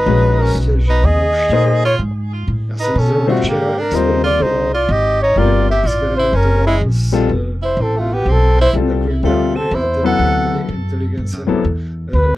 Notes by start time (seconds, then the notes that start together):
Already playing: D#4 B4
0.06 A#1 G#3 C#4 F#4 B4
0.39 C#4 A#4
0.55 B1
0.88 D#4 B4
1.03 D#2 G#4 D#5
1.49 A#2 A#3 D#4 G#4 C5
1.85 F4 C#5
1.99 G#2
2.48 A2
2.80 D#4 B4
2.95 B2 C#4
3.00 A4
3.27 G3 A3 C4 F4 F#4 C5
3.43 G#2
3.48 A#3 G4
3.78 D4 A#4
3.92 D#2 G3 C4 D#4 F4 A#4
3.96 C5
4.24 F4 D5
4.40 C2 D#4 C5
4.74 F4 D5
4.89 G#1 G4 D#5
5.22 D#4 C#5
5.36 G1 G3 C4 F4 A#4 D5
5.70 G4 E5
5.84 A1 F4 D5
6.17 E4 C5
6.33 F#1 C#4 A#4
6.67 G#3 E4
6.81 A#1
7.12 G3 C4 F4 A4
7.29 F1
7.62 E4 C5
7.77 A1 C4
7.82 A4
7.97 A3 F4
8.13 B3 G4
8.26 B1 C4
8.32 A4
8.61 E4 C5
8.73 C2 G3 C4 F4 A4
9.23 D2 G3 A3 C4 F4 A4
9.56 C4 A4
9.71 E2 E4 C5
10.03 F#3 B3 E4 A4 B4 F#5
10.19 D2
10.69 F#2
11.17 G2
11.33 F#2
11.47 D2 F#3 B3 E4 A4
11.64 E2
12.13 D2 B4